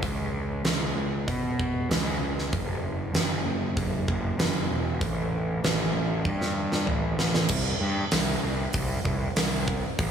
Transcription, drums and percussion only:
0.02 kick medium
0.02 open hi-hat soft
0.65 snare medium
0.65 open hi-hat soft
1.28 kick medium
1.28 open hi-hat soft
1.59 kick medium
1.91 snare loud
1.91 open hi-hat soft
2.39 snare soft
2.53 kick medium
2.53 open hi-hat soft
3.14 snare loud
3.14 open hi-hat soft
3.77 kick medium
3.77 open hi-hat soft
4.08 kick medium
4.39 snare loud
4.39 open hi-hat soft
5.01 kick loud
5.01 open hi-hat soft
5.64 snare loud
5.64 open hi-hat soft
6.25 kick medium
6.41 snare soft
6.72 snare medium
6.87 mid tom medium
7.19 snare medium
7.34 snare medium
7.49 kick loud
7.49 crash loud
8.11 snare medium
8.11 open hi-hat medium
8.73 kick loud
8.73 open hi-hat medium
9.05 kick medium
9.36 snare loud
9.36 open hi-hat medium
9.68 kick medium
9.99 kick loud
9.99 open hi-hat soft

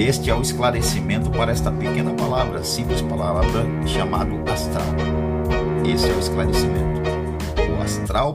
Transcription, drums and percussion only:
0.28 taiko medium
1.33 taiko medium
2.37 taiko medium
3.42 taiko medium
4.47 taiko medium
5.50 taiko medium
6.53 taiko medium
7.57 taiko medium

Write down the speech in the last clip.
este é o esclarecimento para esta pequena palavra, simples palavra chamado astral. Este é o esclarecimento. O astral